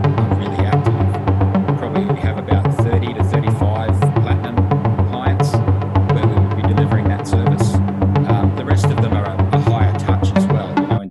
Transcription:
<<
  \new Staff \with { instrumentName = "Synth texture" } { \time 4/4 \key c \dorian \tempo 4 = 109 <g' g''>1 | \key g \minor r1 | r1 | r1 |
r1 | }
  \new Staff \with { instrumentName = "Analog synth bass" } { \clef bass \time 4/4 \key c \dorian d16 bes,16 g,16 r16 g,16 d16 bes,16 g,16 r16 g,16 g,16 g16 d16 r16 g16 d16 | \key g \minor g,16 r16 g,16 d16 bes,16 g,16 r16 g,16 d16 bes,16 g,16 r16 g,16 d16 bes,16 g,16 | r16 g,16 d16 bes,16 g,16 r16 g,16 d16 bes,16 g,16 r16 g,16 d16 bes,16 g,16 r16 | g,16 d16 bes,16 g,16 r16 g,16 d16 bes,16 g,16 r16 g,16 d16 bes,16 g,16 r16 g,16 |
d16 bes,16 g,16 r16 g,16 d16 bes,16 g,16 r16 g,16 g,16 g16 d16 r16 d'16 bes,16 | }
  \new Staff \with { instrumentName = "Synth drone" } { \clef bass \time 4/4 \key c \dorian g,1 | \key g \minor g,1~ | g,1~ | g,1~ |
g,1 | }
>>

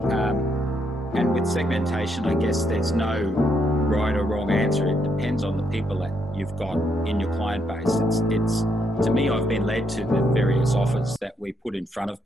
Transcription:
<<
  \new Staff \with { instrumentName = "Upright piano" } { \time 4/4 \key g \mixolydian \tempo 4 = 107 <c, c e bes c' g'>2 <f, f aes c' g'>2 | <e, e a cis' g'>2 <d, d a c' fis'>2 | <g,, g, d a b g'>1 | <e, e b d' gis'>2 <a,, a, e a c' a'>2 |
<a,, a, fis a d' a'>2 <b,, b, d a b g'>2 | }
  \new Staff \with { instrumentName = "Double bass" } { \clef bass \time 4/4 \key g \mixolydian c,2 f,2 | e,2 d,2 | g,,1 | e,2 a,,2 |
a,,2 b,,2 | }
>>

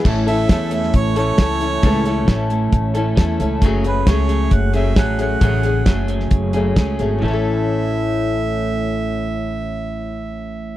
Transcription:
<<
  \new Staff \with { instrumentName = "Harmonica" } { \time 4/4 \key a \major \tempo 4 = 134 r8 e''4 e''8 cis''8 cis''4.~ | cis''4. r2 r8 | r8 b'8 cis''4 fis''8 e''8 fis''8 fis''8~ | fis''4. r2 r8 |
e''1~ | e''1 | }
  \new Staff \with { instrumentName = "Steel-string acoustic guitar" } { \time 4/4 \key a \major <a, e a cis' e' a'>8 <a cis' e' a'>8 <a cis' e' a'>4. <a cis' e' a'>8 <a cis' e' a'>8 <a cis' e' a'>8 | <a, e a cis' e' a'>8 <a cis' e' a'>8 <a cis' e' a'>4. <a cis' e' a'>8 <a cis' e' a'>8 <a cis' e' a'>8 | <fis, cis fis a cis' gis'>8 <fis a cis' gis'>8 <fis a cis' gis'>4. <fis a cis' gis'>8 <fis a cis' gis'>8 <fis a cis' gis'>8 | <fis, cis fis a cis' gis'>8 <fis a cis' gis'>8 <fis a cis' gis'>4. <fis a cis' gis'>8 <fis a cis' gis'>8 <fis a cis' gis'>8 |
<a, e a cis' e' a'>1~ | <a, e a cis' e' a'>1 | }
  \new Staff \with { instrumentName = "Clean electric guitar" } { \time 4/4 \key a \major <a, e a cis' a'>8 <a cis' a'>8 <a, e a cis' a'>8 <a cis' a'>4 <a cis' a'>8 <e a cis' a'>4 | <a, e a cis' a'>8 <a cis' a'>8 <a, e a cis' a'>8 <a cis' a'>4 <a cis' a'>8 <e a cis' a'>4 | <fis, cis fis a cis' gis'>8 <fis a cis' gis'>8 <fis, cis fis a cis' gis'>8 <fis a cis' gis'>4 <fis a cis' gis'>8 <fis a cis' gis'>4 | <fis, cis fis a cis' gis'>8 <fis a cis' gis'>8 <fis, cis fis a cis' gis'>8 <fis a cis' gis'>4 <fis a cis' gis'>8 <fis a cis' gis'>4 |
<a, e a cis' a'>1~ | <a, e a cis' a'>1 | }
  \new Staff \with { instrumentName = "Upright bass" } { \clef bass \time 4/4 \key a \major a,,4 e,4 a,,4 cis,4 | cis,4 a,,4 a,,4 e,8 cis,8 | fis,,4 cis,4 fis,,4 r4 | a,,4 fis,,4 fis,,4 cis,8 gis,,8 |
a,,1~ | a,,1 | }
  \new DrumStaff \with { instrumentName = "Drums" } \drummode { \time 4/4 <cymc bd>8 hh8 <hh bd sn>8 hh16 sn16 <hh bd>8 hh8 <hh bd sn>8 hh8 | <hh bd>8 hh8 <hh bd sn>8 hh8 <hh bd>8 hh8 <hh bd sn>8 hh8 | <hh bd>8 hh8 <hh bd sn>8 hh8 <hh bd>8 hh8 <hh bd sn>8 hh8 | <hh bd>8 hh8 <hh bd sn>8 hh16 sn16 <hh bd>8 hh8 <hh bd sn>8 hh8 |
r4 r4 r4 r4 | r4 r4 r4 r4 | }
>>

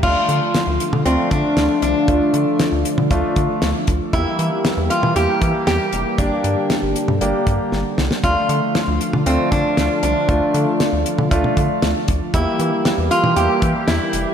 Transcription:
<<
  \new Staff \with { instrumentName = "Resonator guitar played with a steel bar" } { \time 4/4 \key d \minor \tempo 4 = 117 f'2 c'8 d'4 d'8~ | d'4 r2. | e'4. f'8 g'4 g'4 | d'4. r2 r8 |
f'2 c'8 d'4 d'8~ | d'4 r2. | e'4. f'8 g'4 e'4 | }
  \new Staff \with { instrumentName = "Grand piano" } { \time 4/4 \key d \minor <a d' f'>4 r4 <a d' f'>4 r4 | <a d' f'>4 r4 <a d' f'>4 r4 | <bes e' g'>4 r4 <bes e' g'>4 r4 | <bes d' g'>4 r4 <bes d' g'>4 r4 |
<a d' f'>4 r4 <a d' f'>4 r4 | <a d' f'>4 r4 <a d' f'>4 r4 | <bes e' g'>4 r4 <bes e' g'>4 r4 | }
  \new Staff \with { instrumentName = "Analog synth pad" } { \clef bass \time 4/4 \key d \minor << { <f a f'>1~ | <f a f'>1 | <g bes g'>1~ | <g bes g'>1 |
<f a f'>1~ | <f a f'>1 | <g bes g'>1 | } \\ { d1~ | d1 | e1 | d1~ |
d1~ | d1 | e1 | } >> }
  \new Staff \with { instrumentName = "Analog synth bass" } { \clef bass \time 4/4 \key d \minor d,16 r16 d16 r8 d,16 r16 d16 d,16 r16 d16 r16 d,16 r16 c,16 r16 | d,16 r16 d16 r8 d,16 r16 d16 d,16 r16 d16 r16 d,16 r16 d,16 r16 | e,16 r16 e16 r8 e,16 r16 e16 e,16 r16 e16 r16 e,16 r16 f,,16 r16 | g,,16 r16 g,16 r8 g,,16 r16 g,16 g,,16 r16 g,16 r16 g,,16 r16 c,16 r16 |
d,16 r16 d16 r8 d,16 r16 d16 d,16 r16 d16 r16 d,16 r16 c,16 r16 | d,16 r16 d16 r8 d,16 r16 d16 d,16 r16 d16 r16 d,16 r16 d,16 r16 | e,16 r16 e16 r8 e,16 r16 e16 e,16 r16 e16 r16 e,16 r16 f,,16 r16 | }
  \new DrumStaff \with { instrumentName = "Drums" } \drummode { \time 4/4 <cymc bd>8 hh8 <hh sn>8 hh16 toml16 hh8 <hh bd>8 <hh sn>8 hh8 | <hh bd>8 hh8 <hh sn>8 hh16 toml16 <hh bd>8 <hh bd>8 <hh sn>8 <hh bd>8 | <hh bd>8 hh8 <hh sn>8 hh16 toml16 hh8 <hh bd>8 <hh sn>8 hh8 | <hh bd>8 hh8 <hh sn>8 hh16 toml16 hh8 <hh bd>8 sn8 sn16 sn16 |
<hh bd>8 hh8 <hh sn>8 hh16 toml16 hh8 <hh bd>8 <hh sn>8 hh8 | <hh bd>8 hh8 <hh sn>8 hh16 toml16 <hh bd>16 toml16 <hh bd>8 <hh sn>8 <hh bd>8 | <hh bd>8 hh8 <hh sn>8 hh16 toml16 hh8 <hh bd>8 <hh sn>8 hh8 | }
>>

